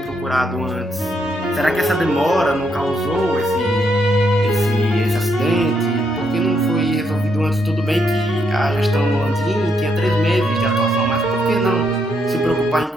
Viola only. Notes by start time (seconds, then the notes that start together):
0.99 D#4
1.44 F4
1.65 G#4
1.87 F#4
2.09 A#4
2.29 G#4
2.73 F#4
3.16 A#4
3.61 B4
4.49 G#4
4.91 F4
5.33 F#4
5.54 D#4
5.76 F4
5.97 D#4
6.19 C#4
7.87 F4
8.29 F#4
8.71 G#4
8.93 B4
9.14 A#4
9.56 G#4
10.00 B4
10.41 C#5
11.24 A#4
11.66 G4
12.09 G#4